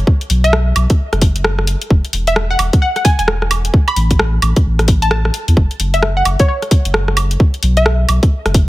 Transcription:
0.07 kick loud
0.21 closed hi-hat soft
0.30 0.72 B1 medium
0.30 open hi-hat loud
0.44 1.07 E5 medium
0.44 closed hi-hat medium
0.53 cross-stick loud
0.76 0.86 B1 loud
0.76 open hi-hat loud
0.76 high woodblock medium
0.90 kick loud
0.90 closed hi-hat medium
1.13 1.76 F#1 loud
1.13 cross-stick medium
1.13 closed hi-hat soft
1.22 kick loud
1.22 open hi-hat loud
1.36 closed hi-hat medium
1.44 cross-stick loud
1.59 cross-stick medium
1.67 open hi-hat medium
1.81 closed hi-hat medium
1.90 2.01 E1 loud
1.90 kick loud
2.05 closed hi-hat soft
2.13 2.55 E1 medium
2.13 open hi-hat loud
2.27 2.35 E5 medium
2.27 closed hi-hat medium
2.36 cross-stick loud
2.51 2.58 F#5 medium
2.59 2.69 E1 loud
2.59 open hi-hat loud
2.59 high woodblock medium
2.73 kick loud
2.73 closed hi-hat medium
2.82 2.91 F#5 medium
2.96 3.02 F#5 medium
2.96 cross-stick soft
2.96 closed hi-hat soft
3.05 3.14 G#5 medium
3.05 kick loud
3.05 open hi-hat loud
3.19 3.70 E1 medium
3.19 3.25 G#5 medium
3.19 closed hi-hat medium
3.28 cross-stick loud
3.42 cross-stick medium
3.51 open hi-hat loud
3.51 high woodblock medium
3.65 closed hi-hat medium
3.74 kick loud
3.88 3.96 B5 medium
3.88 closed hi-hat soft
3.88 high woodblock medium
3.96 4.39 A1 medium
3.96 open hi-hat loud
4.11 kick medium
4.11 closed hi-hat medium
4.19 cross-stick loud
4.42 4.53 A1 loud
4.42 open hi-hat loud
4.42 high woodblock medium
4.56 kick loud
4.56 closed hi-hat medium
4.65 5.30 A1 medium
4.79 cross-stick medium
4.79 closed hi-hat soft
4.88 kick loud
4.88 open hi-hat loud
5.02 5.08 A5 medium
5.02 closed hi-hat medium
5.11 5.20 A5 medium
5.11 cross-stick loud
5.25 cross-stick medium
5.34 open hi-hat medium
5.48 5.55 E2 medium
5.48 closed hi-hat medium
5.57 5.67 F#1 loud
5.57 kick loud
5.71 closed hi-hat soft
5.80 6.22 F#1 medium
5.80 open hi-hat loud
5.94 6.02 E5 medium
5.94 closed hi-hat medium
6.03 cross-stick loud
6.17 6.25 F#5 medium
6.25 6.36 F#1 loud
6.25 open hi-hat loud
6.25 high woodblock medium
6.39 6.45 C#5 medium
6.39 kick loud
6.39 closed hi-hat medium
6.48 6.57 C#5 medium
6.62 cross-stick soft
6.62 closed hi-hat soft
6.71 kick loud
6.71 open hi-hat loud
6.85 7.36 F#1 medium
6.85 closed hi-hat medium
6.94 cross-stick loud
7.08 cross-stick medium
7.17 open hi-hat loud
7.17 high woodblock medium
7.31 closed hi-hat medium
7.40 kick loud
7.54 closed hi-hat soft
7.63 8.05 B1 loud
7.63 open hi-hat loud
7.77 8.40 E5 medium
7.77 closed hi-hat medium
7.86 cross-stick loud
8.09 8.19 B1 loud
8.09 open hi-hat loud
8.09 high woodblock medium
8.23 kick loud
8.23 closed hi-hat medium
8.46 8.68 F#1 medium
8.46 cross-stick medium
8.46 closed hi-hat soft
8.54 kick loud
8.54 open hi-hat loud

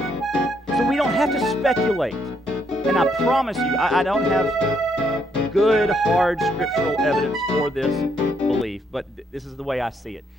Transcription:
0.00 0.18 F#2 medium
0.00 0.18 C#3 medium
0.00 0.18 E3 medium
0.00 0.18 A#3 medium
0.00 0.18 C#4 medium
0.00 0.18 F#4 medium
0.00 0.09 F#5 medium
0.21 0.53 G#5 medium
0.33 0.43 F#2 medium
0.33 0.44 C#3 medium
0.33 0.44 E3 medium
0.33 0.44 A#3 medium
0.33 0.44 C#4 medium
0.33 0.44 F#4 medium
0.67 0.88 F#2 medium
0.67 0.89 C#3 medium
0.67 0.89 E3 medium
0.67 0.89 A#3 medium
0.67 0.89 C#4 medium
0.67 0.89 F#4 medium
0.67 0.90 G#5 medium
0.93 1.05 F#5 medium
1.04 1.15 F#2 medium
1.04 1.15 C#3 medium
1.04 1.15 E3 medium
1.04 1.15 A#3 medium
1.04 1.15 C#4 medium
1.04 1.15 F#4 medium
1.04 1.24 E5 medium
1.25 1.39 E3 soft
1.25 1.39 A#3 soft
1.25 1.39 C#4 medium
1.25 1.38 F#4 medium
1.25 1.40 F#5 medium
1.40 1.61 B2 medium
1.40 1.61 F#3 medium
1.40 1.61 A3 medium
1.40 1.61 D#4 medium
1.40 1.61 F#4 medium
1.40 1.51 A5 loud
1.65 1.96 F#5 medium
1.76 1.87 B2 medium
1.76 1.87 F#3 medium
1.76 1.87 A3 medium
1.76 1.87 D#4 medium
1.76 1.87 F#4 medium
2.11 2.32 B2 medium
2.11 2.32 F#3 medium
2.11 2.32 A3 medium
2.11 2.32 D#4 medium
2.11 2.33 F#4 medium
2.47 2.58 B2 medium
2.47 2.58 F#3 medium
2.47 2.58 A3 medium
2.47 2.58 D#4 medium
2.47 2.58 F#4 medium
2.69 2.83 A3 soft
2.69 2.83 D#4 soft
2.69 2.82 F#4 medium
2.84 3.04 E3 medium
2.84 3.04 B3 medium
2.84 3.05 C#4 medium
2.84 3.05 G#4 medium
2.84 3.07 C#5 medium
3.06 3.39 E5 medium
3.19 3.30 E3 medium
3.19 3.30 B3 medium
3.19 3.30 C#4 medium
3.19 3.30 G#4 medium
3.54 3.75 E3 medium
3.54 3.76 B3 medium
3.54 3.76 C#4 medium
3.54 3.76 G#4 medium
3.54 3.88 F#5 loud
3.90 4.01 E3 medium
3.90 4.01 B3 medium
3.90 4.02 C#4 medium
3.90 4.01 G#4 medium
4.13 4.25 B3 soft
4.13 4.24 C#4 medium
4.13 4.24 G#4 medium
4.13 5.17 E5 medium
4.25 4.46 A2 medium
4.25 4.46 C#3 medium
4.25 4.46 E3 medium
4.25 4.46 A3 medium
4.25 4.47 C#4 medium
4.25 4.47 G#4 medium
4.61 4.72 A2 medium
4.61 4.72 C#3 medium
4.61 4.72 E3 medium
4.61 4.72 A3 loud
4.61 4.73 C#4 medium
4.61 4.73 G#4 medium
4.97 5.18 A2 medium
4.97 5.18 C#3 medium
4.97 5.19 E3 medium
4.97 5.19 A3 medium
4.97 5.19 C#4 medium
4.97 5.19 G#4 medium
5.34 5.45 A2 medium
5.34 5.45 C#3 medium
5.34 5.45 E3 medium
5.34 5.45 A3 medium
5.34 5.45 C#4 medium
5.34 5.45 G#4 medium
5.56 5.70 E3 soft
5.56 5.70 A3 medium
5.56 5.69 C#4 medium
5.56 5.68 G#4 medium
5.70 5.90 A2 medium
5.70 5.91 C#3 medium
5.70 5.91 E3 medium
5.70 5.91 A3 medium
5.70 5.91 C#4 medium
5.70 5.91 F#4 medium
5.70 5.92 F#5 medium
5.91 6.24 G#5 medium
6.05 6.16 A2 medium
6.05 6.16 C#3 medium
6.05 6.16 E3 medium
6.05 6.16 A3 medium
6.05 6.16 C#4 medium
6.05 6.16 F#4 medium
6.38 6.61 A2 medium
6.38 6.61 C#3 medium
6.38 6.61 E3 medium
6.38 6.61 A3 medium
6.38 6.61 C#4 medium
6.38 6.61 F#4 medium
6.38 6.48 G#5 medium
6.60 6.75 F#5 medium
6.74 6.87 A2 medium
6.74 6.87 C#3 medium
6.74 6.87 E3 medium
6.74 6.87 A3 medium
6.74 6.87 C#4 medium
6.74 6.87 F#4 medium
6.74 6.95 E5 medium
6.97 7.11 E3 soft
6.97 7.11 A3 medium
6.97 7.11 C#4 medium
6.97 7.11 F#4 medium
6.97 7.11 G#5 medium
7.11 7.32 B2 medium
7.11 7.32 F#3 medium
7.11 7.33 A3 medium
7.11 7.33 D#4 medium
7.11 7.33 F#4 medium
7.11 7.22 A5 medium
7.33 7.66 B5 medium
7.48 7.58 B2 medium
7.48 7.59 F#3 medium
7.48 7.59 A3 medium
7.48 7.59 D#4 medium
7.48 7.59 F#4 medium
7.82 8.03 G2 medium
7.82 8.03 D3 medium
7.82 8.03 F3 medium
7.82 8.04 B3 medium
7.82 8.04 D4 medium
7.82 8.04 G4 medium
8.17 8.29 G2 medium
8.17 8.29 D3 medium
8.17 8.29 F3 medium
8.17 8.29 B3 medium
8.17 8.29 D4 medium
8.17 8.29 G4 medium
8.39 8.53 F3 soft
8.39 8.52 B3 soft
8.39 8.53 D4 soft
8.39 8.52 G4 soft
8.52 8.62 C3 medium
8.52 8.62 G3 medium
8.52 8.62 B3 medium
8.52 8.62 E4 medium
8.52 8.62 G4 medium

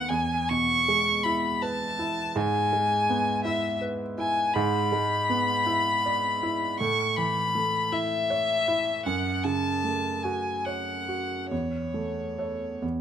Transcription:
0.00 0.12 D#3 soft
0.00 0.12 A3 soft
0.00 0.12 B3 soft
0.00 0.12 B4 soft
0.08 2.32 E2 medium
0.08 0.50 G#5 medium
0.48 1.10 B2 soft
0.48 1.25 C#6 medium
0.88 1.47 G#3 soft
1.24 1.84 E4 medium
1.24 1.64 B5 medium
1.62 2.21 B4 soft
1.62 2.38 A5 medium
1.99 2.36 E4 soft
2.36 4.50 G#2 medium
2.36 3.43 G#5 medium
2.73 3.30 G#3 soft
3.09 3.66 B3 soft
3.44 4.02 E4 soft
3.44 3.79 E5 medium
3.81 4.39 B4 soft
4.18 4.54 E4 soft
4.18 4.56 G#5 medium
4.54 6.77 G#2 medium
4.54 6.79 B5 medium
4.92 5.52 G#3 soft
5.30 5.90 B3 soft
5.67 6.28 E4 medium
6.06 6.65 D5 soft
6.43 6.80 E4 medium
6.80 9.01 A2 medium
6.80 7.18 C#6 medium
7.17 7.77 E3 soft
7.17 7.94 B5 medium
7.55 8.14 A3 soft
7.92 8.52 E4 medium
7.92 9.05 E5 medium
8.30 8.90 C#5 soft
8.68 9.06 E4 soft
9.06 11.48 F#2 medium
9.06 9.45 F#5 medium
9.44 10.08 C#3 soft
9.44 10.24 A5 medium
9.84 10.49 A3 soft
10.22 10.91 F#4 soft
10.22 10.66 G#5 medium
10.65 11.34 C#5 soft
10.65 11.50 F#5 medium
11.08 11.51 F#4 soft
11.51 12.79 E2 soft
11.51 12.80 C#5 soft
11.94 12.65 A3 soft
12.38 12.79 A4 soft
12.38 12.79 C#5 soft
12.82 13.01 E2 soft

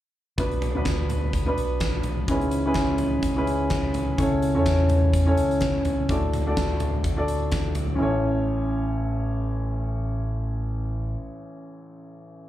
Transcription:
0.38 0.72 B1 medium
0.38 0.66 B3 medium
0.38 0.67 D4 medium
0.38 0.67 F#4 medium
0.38 0.67 B4 medium
0.38 kick loud
0.38 closed hi-hat medium
0.51 closed hi-hat soft
0.62 closed hi-hat medium
0.62 floor tom medium
0.75 1.53 D2 medium
0.75 1.30 B3 medium
0.75 1.31 D4 medium
0.75 1.31 F#4 medium
0.75 1.31 B4 medium
0.85 kick medium
0.85 snare medium
0.85 closed hi-hat medium
1.10 closed hi-hat medium
1.10 floor tom medium
1.33 kick medium
1.33 closed hi-hat medium
1.46 2.11 B3 medium
1.46 2.12 D4 medium
1.46 2.12 F#4 medium
1.46 2.12 B4 medium
1.57 2.01 B1 medium
1.57 closed hi-hat medium
1.80 kick loud
1.80 snare loud
1.80 closed hi-hat medium
2.03 2.26 B1 medium
2.03 closed hi-hat medium
2.03 floor tom medium
2.28 3.19 C#2 medium
2.28 2.96 G#2 medium
2.28 2.57 C#4 medium
2.28 2.57 E4 medium
2.28 2.58 G#4 medium
2.28 2.58 B4 medium
2.28 kick medium
2.28 closed hi-hat medium
2.41 closed hi-hat soft
2.51 closed hi-hat medium
2.66 3.21 C#4 medium
2.66 3.21 E4 medium
2.66 3.21 G#4 medium
2.66 3.22 B4 medium
2.74 kick medium
2.74 snare loud
2.74 closed hi-hat medium
2.98 closed hi-hat medium
2.98 floor tom medium
3.23 4.14 C#2 loud
3.23 kick medium
3.23 closed hi-hat medium
3.36 4.02 C#4 medium
3.36 4.02 E4 medium
3.36 4.02 G#4 medium
3.36 4.02 B4 medium
3.47 closed hi-hat medium
3.70 kick loud
3.70 snare loud
3.70 closed hi-hat medium
3.94 closed hi-hat medium
3.94 floor tom medium
4.18 4.53 C#2 loud
4.18 4.86 C#3 medium
4.18 4.47 C#4 medium
4.18 4.47 E4 medium
4.18 4.48 A4 medium
4.18 4.48 C#5 medium
4.18 kick medium
4.18 closed hi-hat medium
4.42 closed hi-hat medium
4.55 5.33 E2 medium
4.55 5.11 C#4 medium
4.55 5.11 E4 medium
4.55 5.11 A4 medium
4.55 5.11 C#5 medium
4.66 kick medium
4.66 snare loud
4.66 closed hi-hat medium
4.89 closed hi-hat medium
4.89 floor tom medium
5.13 kick medium
5.13 closed hi-hat medium
5.26 5.92 C#4 medium
5.26 5.92 E4 medium
5.26 5.92 A4 medium
5.26 5.93 C#5 medium
5.37 5.82 C#2 medium
5.37 closed hi-hat medium
5.51 closed hi-hat soft
5.61 kick loud
5.61 snare medium
5.61 closed hi-hat medium
5.85 6.08 C#2 medium
5.85 closed hi-hat medium
5.85 floor tom medium
6.09 7.00 D2 loud
6.09 6.77 A2 medium
6.09 6.38 D4 medium
6.09 6.38 F#4 medium
6.09 6.38 A4 medium
6.09 6.39 D5 medium
6.09 kick loud
6.09 closed hi-hat medium
6.33 closed hi-hat medium
6.33 floor tom medium
6.46 7.02 D4 medium
6.46 7.02 F#4 medium
6.46 7.02 A4 medium
6.46 7.02 D5 medium
6.57 kick medium
6.57 snare loud
6.57 closed hi-hat medium
6.80 closed hi-hat medium
6.80 floor tom medium
7.04 7.95 D2 loud
7.04 kick medium
7.04 closed hi-hat medium
7.17 7.82 D4 medium
7.17 7.82 F#4 medium
7.17 7.83 A4 medium
7.17 7.83 D5 medium
7.28 closed hi-hat medium
7.52 kick loud
7.52 snare medium
7.52 closed hi-hat medium
7.75 closed hi-hat medium
7.75 floor tom medium
7.95 11.14 A1 medium
7.95 11.10 C#4 medium
7.95 11.12 E4 medium
8.00 11.15 A1 medium
8.00 11.15 A4 medium
8.00 11.17 C#5 medium

